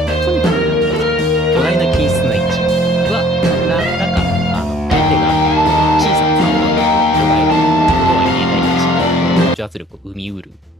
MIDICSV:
0, 0, Header, 1, 7, 480
1, 0, Start_track
1, 0, Tempo, 743494
1, 1252, Time_signature, 4, 2, 24, 8
1, 6160, End_track
2, 0, Start_track
2, 0, Title_t, "Lead electric guitar"
2, 0, Program_c, 0, 29
2, 51, Note_on_c, 0, 72, 84
2, 291, Note_off_c, 0, 72, 0
2, 294, Note_on_c, 0, 70, 83
2, 600, Note_off_c, 0, 70, 0
2, 603, Note_on_c, 0, 69, 60
2, 646, Note_off_c, 0, 69, 0
2, 648, Note_on_c, 0, 70, 77
2, 1012, Note_off_c, 0, 70, 0
2, 1015, Note_on_c, 0, 72, 85
2, 1605, Note_off_c, 0, 72, 0
2, 1613, Note_on_c, 0, 72, 81
2, 1965, Note_off_c, 0, 72, 0
2, 1973, Note_on_c, 0, 72, 89
2, 2443, Note_on_c, 0, 77, 81
2, 2468, Note_off_c, 0, 72, 0
2, 2903, Note_off_c, 0, 77, 0
2, 3170, Note_on_c, 0, 79, 95
2, 3521, Note_off_c, 0, 79, 0
2, 3523, Note_on_c, 0, 81, 93
2, 3878, Note_off_c, 0, 81, 0
2, 3881, Note_on_c, 0, 79, 87
2, 4127, Note_on_c, 0, 77, 93
2, 4134, Note_off_c, 0, 79, 0
2, 4371, Note_on_c, 0, 79, 88
2, 4377, Note_off_c, 0, 77, 0
2, 4840, Note_off_c, 0, 79, 0
2, 4843, Note_on_c, 0, 81, 98
2, 5333, Note_on_c, 0, 77, 91
2, 5342, Note_off_c, 0, 81, 0
2, 5807, Note_off_c, 0, 77, 0
2, 5809, Note_on_c, 0, 74, 88
2, 6057, Note_off_c, 0, 74, 0
2, 6062, Note_on_c, 0, 72, 73
2, 6160, Note_off_c, 0, 72, 0
2, 6160, End_track
3, 0, Start_track
3, 0, Title_t, "Clean electric guitar"
3, 0, Program_c, 1, 27
3, 3170, Note_on_c, 1, 51, 87
3, 3177, Note_on_c, 1, 55, 80
3, 3180, Note_on_c, 1, 58, 89
3, 3185, Note_on_c, 1, 63, 91
3, 3189, Note_on_c, 1, 67, 98
3, 3534, Note_off_c, 1, 67, 0
3, 3537, Note_off_c, 1, 63, 0
3, 3537, Note_on_c, 1, 67, 60
3, 3545, Note_on_c, 1, 63, 60
3, 3546, Note_off_c, 1, 58, 0
3, 3553, Note_on_c, 1, 58, 53
3, 3641, Note_off_c, 1, 51, 0
3, 3649, Note_on_c, 1, 51, 92
3, 3651, Note_off_c, 1, 55, 0
3, 3651, Note_off_c, 1, 58, 0
3, 3654, Note_on_c, 1, 55, 100
3, 3655, Note_off_c, 1, 63, 0
3, 3659, Note_on_c, 1, 58, 88
3, 3662, Note_on_c, 1, 63, 100
3, 3667, Note_off_c, 1, 67, 0
3, 3669, Note_on_c, 1, 67, 95
3, 3890, Note_off_c, 1, 55, 0
3, 3891, Note_off_c, 1, 58, 0
3, 3892, Note_on_c, 1, 55, 72
3, 3897, Note_off_c, 1, 63, 0
3, 3899, Note_on_c, 1, 58, 70
3, 3904, Note_on_c, 1, 63, 68
3, 3908, Note_off_c, 1, 67, 0
3, 3911, Note_on_c, 1, 67, 79
3, 4011, Note_off_c, 1, 63, 0
3, 4013, Note_off_c, 1, 58, 0
3, 4014, Note_off_c, 1, 67, 0
3, 4020, Note_off_c, 1, 55, 0
3, 4131, Note_off_c, 1, 51, 0
3, 4250, Note_on_c, 1, 67, 67
3, 4260, Note_on_c, 1, 63, 67
3, 4269, Note_on_c, 1, 58, 56
3, 4488, Note_off_c, 1, 63, 0
3, 4489, Note_off_c, 1, 58, 0
3, 4493, Note_off_c, 1, 67, 0
3, 4609, Note_on_c, 1, 51, 90
3, 4615, Note_on_c, 1, 55, 99
3, 4620, Note_on_c, 1, 58, 101
3, 4622, Note_on_c, 1, 63, 91
3, 4627, Note_on_c, 1, 67, 109
3, 4723, Note_off_c, 1, 67, 0
3, 4726, Note_on_c, 1, 67, 71
3, 4729, Note_off_c, 1, 63, 0
3, 4737, Note_on_c, 1, 63, 68
3, 4738, Note_off_c, 1, 58, 0
3, 4745, Note_on_c, 1, 58, 62
3, 4843, Note_off_c, 1, 55, 0
3, 4846, Note_off_c, 1, 58, 0
3, 4846, Note_on_c, 1, 55, 61
3, 4851, Note_off_c, 1, 63, 0
3, 4854, Note_on_c, 1, 58, 77
3, 4859, Note_on_c, 1, 63, 76
3, 4862, Note_off_c, 1, 67, 0
3, 4864, Note_on_c, 1, 67, 75
3, 4964, Note_off_c, 1, 67, 0
3, 4967, Note_on_c, 1, 67, 60
3, 4969, Note_off_c, 1, 63, 0
3, 4971, Note_off_c, 1, 51, 0
3, 4977, Note_off_c, 1, 58, 0
3, 4977, Note_on_c, 1, 63, 62
3, 4984, Note_on_c, 1, 58, 51
3, 5079, Note_on_c, 1, 53, 90
3, 5080, Note_off_c, 1, 63, 0
3, 5084, Note_off_c, 1, 58, 0
3, 5086, Note_off_c, 1, 55, 0
3, 5088, Note_on_c, 1, 55, 90
3, 5090, Note_on_c, 1, 60, 88
3, 5095, Note_on_c, 1, 65, 88
3, 5098, Note_off_c, 1, 67, 0
3, 5101, Note_on_c, 1, 69, 96
3, 5436, Note_off_c, 1, 69, 0
3, 5444, Note_on_c, 1, 69, 62
3, 5446, Note_off_c, 1, 65, 0
3, 5453, Note_on_c, 1, 65, 60
3, 5455, Note_off_c, 1, 60, 0
3, 5463, Note_on_c, 1, 60, 62
3, 5554, Note_off_c, 1, 53, 0
3, 5561, Note_on_c, 1, 53, 84
3, 5563, Note_off_c, 1, 55, 0
3, 5564, Note_off_c, 1, 60, 0
3, 5566, Note_on_c, 1, 55, 96
3, 5569, Note_off_c, 1, 65, 0
3, 5572, Note_off_c, 1, 69, 0
3, 5572, Note_on_c, 1, 60, 107
3, 5577, Note_on_c, 1, 65, 109
3, 5580, Note_on_c, 1, 69, 110
3, 5799, Note_off_c, 1, 55, 0
3, 5802, Note_off_c, 1, 60, 0
3, 5802, Note_on_c, 1, 55, 64
3, 5808, Note_off_c, 1, 65, 0
3, 5810, Note_on_c, 1, 60, 79
3, 5813, Note_off_c, 1, 69, 0
3, 5816, Note_on_c, 1, 65, 69
3, 5821, Note_on_c, 1, 69, 85
3, 5921, Note_off_c, 1, 69, 0
3, 5923, Note_off_c, 1, 60, 0
3, 5924, Note_off_c, 1, 65, 0
3, 5925, Note_off_c, 1, 55, 0
3, 6046, Note_off_c, 1, 53, 0
3, 6160, End_track
4, 0, Start_track
4, 0, Title_t, "Distorted electric guitar"
4, 0, Program_c, 2, 30
4, 3171, Note_on_c, 2, 51, 90
4, 3176, Note_on_c, 2, 58, 98
4, 3177, Note_on_c, 2, 63, 97
4, 3406, Note_off_c, 2, 51, 0
4, 3408, Note_off_c, 2, 58, 0
4, 3412, Note_off_c, 2, 63, 0
4, 3414, Note_on_c, 2, 51, 83
4, 3416, Note_on_c, 2, 58, 66
4, 3420, Note_on_c, 2, 63, 69
4, 3645, Note_off_c, 2, 51, 0
4, 3646, Note_off_c, 2, 58, 0
4, 3652, Note_off_c, 2, 63, 0
4, 3653, Note_on_c, 2, 51, 80
4, 3654, Note_on_c, 2, 58, 76
4, 3660, Note_on_c, 2, 63, 94
4, 3888, Note_off_c, 2, 51, 0
4, 3889, Note_off_c, 2, 58, 0
4, 3893, Note_off_c, 2, 63, 0
4, 3895, Note_on_c, 2, 51, 82
4, 3897, Note_on_c, 2, 58, 87
4, 3901, Note_on_c, 2, 63, 92
4, 4122, Note_off_c, 2, 51, 0
4, 4128, Note_off_c, 2, 58, 0
4, 4130, Note_off_c, 2, 63, 0
4, 4130, Note_on_c, 2, 51, 79
4, 4135, Note_on_c, 2, 58, 91
4, 4138, Note_on_c, 2, 63, 100
4, 4364, Note_off_c, 2, 51, 0
4, 4366, Note_off_c, 2, 58, 0
4, 4369, Note_off_c, 2, 63, 0
4, 4372, Note_on_c, 2, 51, 82
4, 4374, Note_on_c, 2, 58, 83
4, 4377, Note_on_c, 2, 63, 91
4, 4600, Note_off_c, 2, 51, 0
4, 4603, Note_off_c, 2, 58, 0
4, 4606, Note_off_c, 2, 63, 0
4, 4607, Note_on_c, 2, 51, 88
4, 4611, Note_on_c, 2, 58, 91
4, 4614, Note_on_c, 2, 63, 95
4, 4840, Note_off_c, 2, 51, 0
4, 4841, Note_off_c, 2, 58, 0
4, 4844, Note_off_c, 2, 63, 0
4, 4847, Note_on_c, 2, 51, 73
4, 4848, Note_on_c, 2, 58, 71
4, 4852, Note_on_c, 2, 63, 81
4, 5076, Note_off_c, 2, 51, 0
4, 5076, Note_off_c, 2, 58, 0
4, 5078, Note_off_c, 2, 63, 0
4, 5089, Note_on_c, 2, 41, 87
4, 5093, Note_on_c, 2, 48, 95
4, 5095, Note_on_c, 2, 53, 103
4, 5318, Note_off_c, 2, 41, 0
4, 5323, Note_off_c, 2, 48, 0
4, 5325, Note_off_c, 2, 53, 0
4, 5326, Note_on_c, 2, 41, 72
4, 5331, Note_on_c, 2, 48, 74
4, 5333, Note_on_c, 2, 53, 87
4, 5560, Note_off_c, 2, 41, 0
4, 5566, Note_off_c, 2, 48, 0
4, 5567, Note_off_c, 2, 53, 0
4, 5568, Note_on_c, 2, 41, 77
4, 5574, Note_on_c, 2, 48, 78
4, 5575, Note_on_c, 2, 53, 75
4, 5803, Note_off_c, 2, 41, 0
4, 5805, Note_off_c, 2, 48, 0
4, 5810, Note_off_c, 2, 53, 0
4, 5810, Note_on_c, 2, 41, 87
4, 5812, Note_on_c, 2, 48, 89
4, 5817, Note_on_c, 2, 53, 104
4, 6038, Note_off_c, 2, 41, 0
4, 6045, Note_off_c, 2, 48, 0
4, 6046, Note_on_c, 2, 41, 95
4, 6047, Note_off_c, 2, 53, 0
4, 6053, Note_on_c, 2, 48, 93
4, 6055, Note_on_c, 2, 53, 99
4, 6160, Note_off_c, 2, 41, 0
4, 6160, Note_off_c, 2, 48, 0
4, 6160, Note_off_c, 2, 53, 0
4, 6160, End_track
5, 0, Start_track
5, 0, Title_t, "Picked electric bass"
5, 0, Program_c, 3, 34
5, 47, Note_on_c, 3, 39, 86
5, 274, Note_off_c, 3, 39, 0
5, 291, Note_on_c, 3, 39, 92
5, 746, Note_off_c, 3, 39, 0
5, 769, Note_on_c, 3, 39, 85
5, 996, Note_off_c, 3, 39, 0
5, 1004, Note_on_c, 3, 40, 79
5, 1233, Note_off_c, 3, 40, 0
5, 1250, Note_on_c, 3, 29, 77
5, 1477, Note_off_c, 3, 29, 0
5, 1488, Note_on_c, 3, 29, 81
5, 1716, Note_off_c, 3, 29, 0
5, 1728, Note_on_c, 3, 29, 86
5, 1956, Note_off_c, 3, 29, 0
5, 1970, Note_on_c, 3, 29, 81
5, 2197, Note_off_c, 3, 29, 0
5, 2212, Note_on_c, 3, 29, 82
5, 2438, Note_off_c, 3, 29, 0
5, 2451, Note_on_c, 3, 29, 77
5, 2678, Note_off_c, 3, 29, 0
5, 2691, Note_on_c, 3, 29, 88
5, 2918, Note_off_c, 3, 29, 0
5, 2934, Note_on_c, 3, 38, 89
5, 3159, Note_off_c, 3, 38, 0
5, 3172, Note_on_c, 3, 39, 77
5, 3399, Note_off_c, 3, 39, 0
5, 3413, Note_on_c, 3, 39, 78
5, 3639, Note_off_c, 3, 39, 0
5, 3654, Note_on_c, 3, 39, 85
5, 3879, Note_off_c, 3, 39, 0
5, 3891, Note_on_c, 3, 39, 90
5, 4118, Note_off_c, 3, 39, 0
5, 4130, Note_on_c, 3, 39, 88
5, 4586, Note_off_c, 3, 39, 0
5, 4605, Note_on_c, 3, 39, 81
5, 4834, Note_off_c, 3, 39, 0
5, 4849, Note_on_c, 3, 40, 83
5, 5076, Note_off_c, 3, 40, 0
5, 5089, Note_on_c, 3, 29, 80
5, 5316, Note_off_c, 3, 29, 0
5, 5329, Note_on_c, 3, 29, 82
5, 5556, Note_off_c, 3, 29, 0
5, 5570, Note_on_c, 3, 29, 77
5, 5796, Note_off_c, 3, 29, 0
5, 5808, Note_on_c, 3, 29, 82
5, 6035, Note_off_c, 3, 29, 0
5, 6052, Note_on_c, 3, 29, 89
5, 6160, Note_off_c, 3, 29, 0
5, 6160, End_track
6, 0, Start_track
6, 0, Title_t, "Muted clean electric guitar strokes"
6, 4016, Note_on_c, 9, 29, 48
6, 4081, Note_off_c, 9, 29, 0
6, 4495, Note_on_c, 9, 29, 50
6, 4560, Note_off_c, 9, 29, 0
6, 5929, Note_on_c, 9, 29, 49
6, 5994, Note_off_c, 9, 29, 0
6, 6160, End_track
7, 0, Start_track
7, 0, Title_t, "Drums"
7, 45, Note_on_c, 9, 46, 41
7, 109, Note_off_c, 9, 46, 0
7, 283, Note_on_c, 9, 46, 61
7, 284, Note_on_c, 9, 38, 102
7, 348, Note_off_c, 9, 38, 0
7, 348, Note_off_c, 9, 46, 0
7, 527, Note_on_c, 9, 46, 50
7, 591, Note_off_c, 9, 46, 0
7, 767, Note_on_c, 9, 46, 63
7, 831, Note_off_c, 9, 46, 0
7, 1009, Note_on_c, 9, 46, 47
7, 1073, Note_off_c, 9, 46, 0
7, 1249, Note_on_c, 9, 36, 103
7, 1252, Note_on_c, 9, 46, 65
7, 1314, Note_off_c, 9, 36, 0
7, 1316, Note_off_c, 9, 46, 0
7, 1495, Note_on_c, 9, 46, 46
7, 1559, Note_off_c, 9, 46, 0
7, 1733, Note_on_c, 9, 46, 67
7, 1798, Note_off_c, 9, 46, 0
7, 1974, Note_on_c, 9, 46, 47
7, 2038, Note_off_c, 9, 46, 0
7, 2213, Note_on_c, 9, 46, 68
7, 2214, Note_on_c, 9, 38, 92
7, 2278, Note_off_c, 9, 46, 0
7, 2279, Note_off_c, 9, 38, 0
7, 2455, Note_on_c, 9, 46, 53
7, 2519, Note_off_c, 9, 46, 0
7, 2692, Note_on_c, 9, 36, 82
7, 2693, Note_on_c, 9, 46, 66
7, 2756, Note_off_c, 9, 36, 0
7, 2758, Note_off_c, 9, 46, 0
7, 2933, Note_on_c, 9, 46, 54
7, 2998, Note_off_c, 9, 46, 0
7, 3171, Note_on_c, 9, 46, 75
7, 3172, Note_on_c, 9, 36, 108
7, 3236, Note_off_c, 9, 46, 0
7, 3237, Note_off_c, 9, 36, 0
7, 3416, Note_on_c, 9, 46, 45
7, 3480, Note_off_c, 9, 46, 0
7, 3652, Note_on_c, 9, 46, 57
7, 3653, Note_on_c, 9, 38, 31
7, 3717, Note_off_c, 9, 46, 0
7, 3718, Note_off_c, 9, 38, 0
7, 3895, Note_on_c, 9, 46, 40
7, 3960, Note_off_c, 9, 46, 0
7, 4131, Note_on_c, 9, 38, 98
7, 4131, Note_on_c, 9, 46, 57
7, 4195, Note_off_c, 9, 46, 0
7, 4196, Note_off_c, 9, 38, 0
7, 4374, Note_on_c, 9, 46, 54
7, 4438, Note_off_c, 9, 46, 0
7, 4611, Note_on_c, 9, 46, 68
7, 4676, Note_off_c, 9, 46, 0
7, 4851, Note_on_c, 9, 46, 46
7, 4916, Note_off_c, 9, 46, 0
7, 5090, Note_on_c, 9, 36, 118
7, 5092, Note_on_c, 9, 46, 66
7, 5155, Note_off_c, 9, 36, 0
7, 5157, Note_off_c, 9, 46, 0
7, 5333, Note_on_c, 9, 46, 54
7, 5397, Note_off_c, 9, 46, 0
7, 5571, Note_on_c, 9, 46, 59
7, 5636, Note_off_c, 9, 46, 0
7, 5806, Note_on_c, 9, 46, 46
7, 5871, Note_off_c, 9, 46, 0
7, 6046, Note_on_c, 9, 38, 99
7, 6046, Note_on_c, 9, 46, 69
7, 6110, Note_off_c, 9, 46, 0
7, 6111, Note_off_c, 9, 38, 0
7, 6160, End_track
0, 0, End_of_file